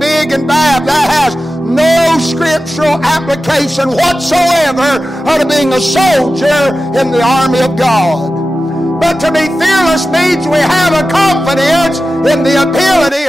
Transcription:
Already playing: synth drone E2 E3, analog synth pad B3 E4 G4 E5
2.42 analog synth pad C4
3.55 analog synth pad G4
3.59 analog synth pad E4
8.57 analog synth pad E5
12.73 analog synth pad A4

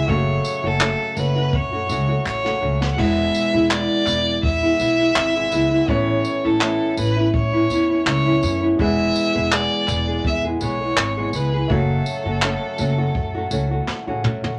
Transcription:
Already playing: violin E5
0.06 upright bass F#1, nylon-string guitar F#2 C#3 F#3 A3 C#4 F#4, upright piano A3 F#4 C#5, violin C#5, kick
0.45 tambourine
0.63 upright bass F#1, nylon-string guitar F#3 A3 C#4 F#4, violin A4
0.80 nylon-string guitar F#2 C#3 F#3 A3 C#4 F#4, clap
1.16 upright bass F#1, nylon-string guitar F#3 A3 C#4 F#4, violin B4, tambourine
1.36 nylon-string guitar F#3 A3 C#4 F#4
1.53 upright bass F#2, violin C#5, kick
1.72 nylon-string guitar F#3 A3 C#4 F#4
1.88 upright bass C#2, nylon-string guitar F#3 A3 C#4 F#4, tambourine
2.09 nylon-string guitar F#3 A3 C#4 F#4
2.26 upright bass A1, violin C#5, clap
2.44 nylon-string guitar F#2 C#3 F#3 A3 C#4 F#4, snare
2.61 upright bass C#2, nylon-string guitar F#3 A3 C#4 F#4
2.80 nylon-string guitar F#3 A3 C#4 F#4, snare
2.93 upright piano G#3, violin F#5
2.97 upright bass E1, nylon-string guitar E2 B2 E3 G#3 B3 E4, upright piano E4 B4, violin E5, kick, crash
3.34 tambourine
3.54 upright bass E1, nylon-string guitar E3 G#3 B3 E4
3.70 nylon-string guitar E2 B2 E3 G#3 B3 E4, violin D5, clap
4.06 upright bass E1, nylon-string guitar E3 G#3 B3 E4, clap, tambourine
4.43 upright bass E2, violin E5, kick
4.62 nylon-string guitar E3 G#3 B3 E4
4.79 upright bass B1, nylon-string guitar E3 G#3 B3 E4, tambourine
4.99 nylon-string guitar E3 G#3 B3 E4
5.16 upright bass G#1, clap
5.35 nylon-string guitar E2 B2 E3 G#3 B3 E4
5.51 upright bass C#2, nylon-string guitar E3 G#3 B3 E4, tambourine
5.71 nylon-string guitar E3 G#3 B3 E4
5.86 upright bass A1, nylon-string guitar A2 E3 B3 C#4, upright piano A3 C#4 B4, violin C#5, kick
5.90 nylon-string guitar E4
6.25 tambourine
6.44 upright bass A1, nylon-string guitar B3 C#4 E4, violin A4
6.61 nylon-string guitar A2 E3 B3, clap
6.62 nylon-string guitar C#4 E4, clap
6.97 upright bass A1, nylon-string guitar E3 B3 C#4 E4, violin B4, tambourine
7.17 nylon-string guitar B3 C#4 E4
7.34 upright bass A2, violin C#5, kick
7.53 nylon-string guitar B3 C#4 E4
7.70 upright bass E2, nylon-string guitar E3 B3 C#4 E4, tambourine
7.89 nylon-string guitar B3 C#4 E4
8.06 upright bass C#2, upright piano A3 C#4 B4, violin C#5, clap
8.26 nylon-string guitar A2 E3 B3 C#4 E4
8.42 upright bass F#2, nylon-string guitar E3 B3 C#4 E4, tambourine
8.62 nylon-string guitar B3 C#4 E4
8.77 upright bass E1, nylon-string guitar E2 B2 E3 G#3 B3, upright piano G#3 E4, kick
8.81 nylon-string guitar G#4, upright piano B4, violin E5
9.16 tambourine
9.35 upright bass E1, nylon-string guitar E3 G#3 B3 G#4
9.51 nylon-string guitar E2 B2 E3 G#3 B3 G#4, violin D5, clap
9.88 upright bass E1, nylon-string guitar E3 G#3 B3 G#4, clap, tambourine
10.08 nylon-string guitar E3 G#3 B3 G#4
10.25 upright bass E2, violin E5, kick
10.44 nylon-string guitar E3 G#3 B3 G#4
10.60 upright bass B1, nylon-string guitar E3 G#3 B3 G#4, violin C#5, tambourine
10.80 nylon-string guitar E3 G#3 B3 G#4
10.97 upright bass G#1, clap
11.17 nylon-string guitar E2 B2 E3 G#3 B3 G#4
11.28 violin C#5
11.33 upright bass C#2, nylon-string guitar E3 G#3 B3 G#4, violin B4, tambourine
11.53 nylon-string guitar E3 G#3 B3 G#4
11.68 upright bass F#1, nylon-string guitar F#2 C#3 F#3 A3 C#4 F#4, upright piano A3 F#4 C#5, violin A4, kick
12.06 tambourine
12.25 upright bass F#1, nylon-string guitar F#3 A3 C#4 F#4
12.42 nylon-string guitar F#2 C#3 F#3 A3, clap
12.44 nylon-string guitar C#4 F#4, clap
12.78 upright bass F#1, nylon-string guitar F#3 A3 C#4 F#4, tambourine
12.98 nylon-string guitar F#3 A3 C#4 F#4
13.15 upright bass F#2, kick
13.35 nylon-string guitar F#3 A3 C#4 F#4
13.51 upright bass C#2, nylon-string guitar F#3 A3 C#4 F#4, tambourine
13.71 nylon-string guitar F#3 A3 C#4 F#4
13.88 muted upright bass stroke, snare, clap
14.07 upright bass A1, nylon-string guitar F#2 C#3 F#3 A3 C#4 F#4
14.23 upright bass F#2, nylon-string guitar F#3 A3 C#4 F#4, mid tom
14.43 nylon-string guitar F#3 A3 C#4 F#4, floor tom

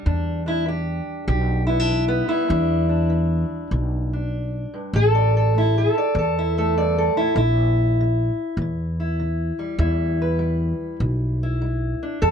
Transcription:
Already playing: steel-string acoustic guitar G3
0.06 steel-string acoustic guitar E2 D4, upright bass E2
0.46 steel-string acoustic guitar D4 E4
0.66 steel-string acoustic guitar E3 G4
1.27 upright bass B1, steel-string acoustic guitar B2 G4
1.67 steel-string acoustic guitar B3 E4
1.80 steel-string acoustic guitar D4
1.89 steel-string acoustic guitar E3
2.08 steel-string acoustic guitar B3
2.28 steel-string acoustic guitar G3 E4
2.48 steel-string acoustic guitar E2 D4, upright bass E2
2.89 steel-string acoustic guitar D4
3.10 steel-string acoustic guitar E3
3.71 upright bass B1, steel-string acoustic guitar B2
4.13 steel-string acoustic guitar D4
4.74 steel-string acoustic guitar G2
4.93 upright bass A1, steel-string acoustic guitar A2 A4
5.15 steel-string acoustic guitar D5
5.37 steel-string acoustic guitar A4
5.55 steel-string acoustic guitar A3 E4
5.78 steel-string acoustic guitar A4
5.98 steel-string acoustic guitar D5
6.15 upright bass E2, steel-string acoustic guitar E2 A4
6.39 steel-string acoustic guitar E4
6.58 steel-string acoustic guitar A3 A4
6.77 steel-string acoustic guitar G2 D5
6.98 steel-string acoustic guitar A4
7.17 steel-string acoustic guitar A2 E4
7.36 upright bass A#1, steel-string acoustic guitar A#2 E4
8.01 steel-string acoustic guitar C#3
8.57 upright bass E2
8.62 steel-string acoustic guitar A#2
9.00 steel-string acoustic guitar E4
9.19 steel-string acoustic guitar C#3
9.59 steel-string acoustic guitar G3
9.79 upright bass E2, steel-string acoustic guitar E2 E4
10.22 steel-string acoustic guitar B4
10.39 steel-string acoustic guitar G3
11.00 upright bass B1, steel-string acoustic guitar E2
11.43 steel-string acoustic guitar E4
11.62 steel-string acoustic guitar G3
12.03 steel-string acoustic guitar D4
12.22 upright bass E2, steel-string acoustic guitar E2 A4

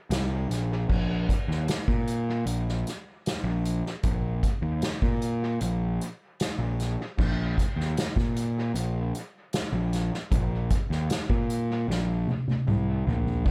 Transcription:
0.10 picked electric bass C2, snare, closed hi-hat
0.49 picked electric bass A#1, snare, closed hi-hat
0.89 picked electric bass A#1, kick, crash
1.29 kick, closed hi-hat
1.48 picked electric bass D#2, snare
1.68 snare, closed hi-hat
1.88 picked electric bass A#2, kick
2.07 closed hi-hat
2.46 picked electric bass A#1, closed hi-hat
2.68 snare
2.87 snare, closed hi-hat
3.26 snare, closed hi-hat
3.44 picked electric bass A#1
3.65 closed hi-hat
3.86 snare
4.03 picked electric bass A#1, kick, closed hi-hat
4.43 kick, closed hi-hat
4.62 picked electric bass D#2
4.82 snare, closed hi-hat
5.02 picked electric bass A#2, kick
5.22 closed hi-hat
5.61 picked electric bass A#1, closed hi-hat
6.01 closed hi-hat
6.40 snare, closed hi-hat
6.59 picked electric bass A#1
6.80 snare, closed hi-hat
7.18 picked electric bass A#1, kick, crash
7.58 kick, closed hi-hat
7.76 picked electric bass D#2, snare
7.97 snare, closed hi-hat
8.16 picked electric bass A#2, kick, snare
8.36 closed hi-hat
8.74 picked electric bass A#1, closed hi-hat
9.15 closed hi-hat
9.53 snare, closed hi-hat
9.73 picked electric bass A#1
9.93 snare, closed hi-hat
10.14 snare
10.31 picked electric bass A#1, kick, closed hi-hat
10.70 kick, closed hi-hat
10.90 picked electric bass D#2, snare
11.10 snare, closed hi-hat
11.30 picked electric bass A#2, kick
11.50 closed hi-hat
11.88 picked electric bass A#1, snare
12.27 high tom
12.48 high tom
12.67 picked electric bass C2, mid tom
13.07 picked electric bass A#1, floor tom
13.26 floor tom
13.45 picked electric bass A#1, kick, crash

